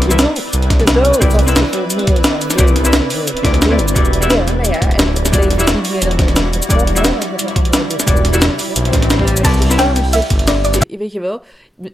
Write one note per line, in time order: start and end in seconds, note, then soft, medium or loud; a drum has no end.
0.00 3.92 C4 medium
0.00 9.41 E4 medium
0.00 3.92 B4 medium
0.00 9.41 D5 medium
0.00 snare soft
0.00 closed hi-hat medium
0.09 0.26 C2 medium
0.09 0.21 C4 loud
0.09 0.21 E4 medium
0.09 0.21 B4 medium
0.09 0.22 E5 loud
0.09 cabasa medium
0.19 snare loud
0.19 closed hi-hat medium
0.19 cabasa soft
0.36 open hi-hat medium
0.36 cabasa soft
0.53 1.12 C2 medium
0.53 closed hi-hat medium
0.53 cabasa soft
0.62 closed hi-hat soft
0.70 kick loud
0.70 snare soft
0.70 closed hi-hat medium
0.80 snare soft
0.80 closed hi-hat soft
0.87 snare loud
0.87 closed hi-hat loud
0.87 cabasa soft
1.05 closed hi-hat medium
1.05 cabasa soft
1.14 closed hi-hat soft
1.14 cabasa medium
1.20 1.47 C2 loud
1.20 1.45 C4 medium
1.20 1.46 E4 medium
1.20 1.46 B4 medium
1.20 1.46 D5 loud
1.20 kick loud
1.20 closed hi-hat medium
1.20 cabasa soft
1.31 cabasa soft
1.39 closed hi-hat medium
1.46 1.63 C2 medium
1.46 1.58 C4 loud
1.46 1.58 E4 medium
1.46 1.59 B4 medium
1.46 1.59 E5 loud
1.46 cabasa medium
1.56 snare loud
1.56 closed hi-hat medium
1.56 cabasa soft
1.73 snare soft
1.73 closed hi-hat medium
1.73 cabasa soft
1.90 closed hi-hat medium
1.90 cabasa soft
1.99 closed hi-hat soft
2.07 kick loud
2.07 closed hi-hat medium
2.16 closed hi-hat soft
2.24 snare loud
2.24 closed hi-hat medium
2.24 cabasa soft
2.41 closed hi-hat medium
2.41 cabasa soft
2.50 snare medium
2.50 closed hi-hat soft
2.50 cabasa medium
2.58 2.84 C2 loud
2.58 2.82 C4 medium
2.58 2.83 E4 medium
2.58 2.83 B4 medium
2.58 2.84 D5 loud
2.58 kick loud
2.58 closed hi-hat loud
2.58 cabasa medium
2.68 cabasa soft
2.76 snare soft
2.76 closed hi-hat medium
2.84 3.01 C2 medium
2.84 2.95 C4 loud
2.84 2.95 E4 medium
2.84 2.96 B4 medium
2.84 2.96 E5 loud
2.84 cabasa medium
2.93 snare loud
2.93 closed hi-hat medium
2.93 cabasa soft
3.10 open hi-hat medium
3.10 cabasa soft
3.27 closed hi-hat medium
3.27 cabasa soft
3.37 closed hi-hat soft
3.43 3.80 D2 medium
3.43 3.68 C4 medium
3.43 3.68 E4 medium
3.43 3.69 B4 medium
3.43 3.69 D5 loud
3.43 kick loud
3.43 snare soft
3.43 closed hi-hat medium
3.54 snare soft
3.54 closed hi-hat soft
3.62 snare loud
3.62 closed hi-hat medium
3.62 cabasa soft
3.69 3.93 C4 medium
3.69 3.94 E4 medium
3.69 3.94 B4 medium
3.69 3.95 D5 medium
3.79 3.94 G1 medium
3.79 closed hi-hat medium
3.79 cabasa soft
3.88 closed hi-hat soft
3.88 cabasa medium
3.94 4.72 E1 loud
3.94 4.19 G3 loud
3.94 9.41 G3 medium
3.94 4.20 E4 medium
3.94 6.68 F#4 medium
3.94 4.20 F#4 medium
3.94 4.21 D5 loud
3.94 kick loud
3.94 closed hi-hat medium
3.94 cabasa medium
4.05 cabasa soft
4.13 closed hi-hat medium
4.21 4.32 G3 medium
4.21 4.32 E4 medium
4.21 4.33 F#4 medium
4.21 4.33 E5 loud
4.21 cabasa medium
4.30 snare loud
4.30 closed hi-hat medium
4.30 cabasa soft
4.48 snare soft
4.48 closed hi-hat medium
4.48 cabasa soft
4.65 closed hi-hat medium
4.65 cabasa soft
4.74 closed hi-hat soft
4.82 5.32 D1 loud
4.82 kick loud
4.82 closed hi-hat medium
4.91 closed hi-hat soft
4.99 snare loud
4.99 closed hi-hat medium
4.99 cabasa soft
5.16 closed hi-hat medium
5.16 cabasa soft
5.25 snare soft
5.25 closed hi-hat soft
5.25 cabasa medium
5.32 5.58 E1 loud
5.32 5.57 G3 loud
5.32 5.57 E4 medium
5.32 5.58 F#4 medium
5.32 5.58 D5 loud
5.32 kick loud
5.32 closed hi-hat medium
5.32 cabasa medium
5.43 cabasa soft
5.51 snare soft
5.51 closed hi-hat medium
5.58 5.75 E1 medium
5.58 5.69 G3 medium
5.58 5.70 E4 medium
5.58 5.70 F#4 medium
5.58 5.71 E5 loud
5.58 cabasa medium
5.67 snare loud
5.67 closed hi-hat medium
5.67 cabasa medium
5.85 open hi-hat medium
5.85 cabasa soft
6.02 6.61 E1 medium
6.02 closed hi-hat medium
6.02 cabasa medium
6.11 closed hi-hat soft
6.19 kick loud
6.19 snare soft
6.19 closed hi-hat medium
6.28 snare soft
6.28 closed hi-hat soft
6.36 snare loud
6.36 closed hi-hat medium
6.36 cabasa medium
6.53 closed hi-hat medium
6.53 cabasa soft
6.62 closed hi-hat soft
6.62 cabasa medium
6.69 6.95 E1 loud
6.69 6.94 G3 loud
6.69 6.94 E4 medium
6.69 6.95 F#4 medium
6.69 9.42 G4 medium
6.69 6.95 D5 loud
6.69 kick loud
6.69 closed hi-hat loud
6.69 cabasa medium
6.80 cabasa soft
6.87 closed hi-hat medium
6.95 7.12 E1 medium
6.95 7.06 G3 loud
6.95 7.07 E4 medium
6.95 7.07 F#4 medium
6.95 7.08 E5 loud
6.95 cabasa medium
7.05 snare loud
7.05 closed hi-hat medium
7.05 cabasa medium
7.22 snare soft
7.22 closed hi-hat medium
7.22 cabasa soft
7.39 closed hi-hat medium
7.39 cabasa medium
7.48 closed hi-hat soft
7.56 kick loud
7.56 closed hi-hat medium
7.65 closed hi-hat soft
7.73 snare loud
7.73 closed hi-hat medium
7.73 cabasa medium
7.91 closed hi-hat medium
7.91 cabasa soft
8.00 snare soft
8.00 closed hi-hat soft
8.00 cabasa medium
8.06 8.32 E1 loud
8.06 8.31 G3 loud
8.06 8.31 E4 medium
8.06 8.32 F#4 medium
8.06 8.32 D5 loud
8.06 kick loud
8.06 closed hi-hat loud
8.06 cabasa medium
8.17 cabasa soft
8.25 snare soft
8.25 closed hi-hat medium
8.32 8.49 E1 medium
8.32 8.44 G3 medium
8.32 8.44 E4 medium
8.32 8.44 F#4 medium
8.32 8.45 E5 loud
8.32 cabasa medium
8.42 snare loud
8.42 closed hi-hat loud
8.42 cabasa medium
8.59 open hi-hat medium
8.59 cabasa soft
8.76 8.91 B1 loud
8.76 closed hi-hat loud
8.76 swell medium
8.76 cabasa soft
8.85 closed hi-hat soft
8.93 9.43 A1 loud
8.93 kick loud
8.93 snare soft
8.93 closed hi-hat medium
8.93 cabasa soft
9.02 snare soft
9.02 closed hi-hat soft
9.10 snare loud
9.10 closed hi-hat medium
9.10 cabasa medium
9.19 kick medium
9.28 closed hi-hat medium
9.28 cabasa soft
9.37 closed hi-hat soft
9.37 cabasa medium
9.43 10.21 C2 loud
9.43 10.84 B3 medium
9.43 9.68 C4 loud
9.43 10.84 C4 medium
9.43 9.68 E4 medium
9.43 10.84 E4 medium
9.43 9.69 B4 medium
9.43 10.84 D5 medium
9.43 9.69 D5 loud
9.43 9.80 A5 loud
9.43 kick loud
9.43 closed hi-hat loud
9.43 ride medium
9.43 cabasa medium
9.54 cabasa soft
9.62 closed hi-hat medium
9.69 9.81 C4 loud
9.69 9.81 E4 medium
9.69 9.81 B4 medium
9.69 9.82 E5 loud
9.69 cabasa medium
9.78 10.14 G5 loud
9.78 snare loud
9.78 closed hi-hat loud
9.78 ride medium
9.78 cabasa soft
9.96 snare soft
9.96 closed hi-hat medium
9.96 cabasa soft
10.13 10.48 E5 loud
10.13 closed hi-hat loud
10.13 ride medium
10.13 cabasa soft
10.22 closed hi-hat soft
10.30 10.81 G1 loud
10.30 kick loud
10.30 closed hi-hat medium
10.39 closed hi-hat soft
10.47 10.55 D5 medium
10.47 snare loud
10.47 closed hi-hat medium
10.47 ride medium
10.47 cabasa medium
10.65 10.82 D5 medium
10.65 closed hi-hat medium
10.65 cabasa soft
10.74 snare medium
10.74 closed hi-hat soft
10.74 cabasa medium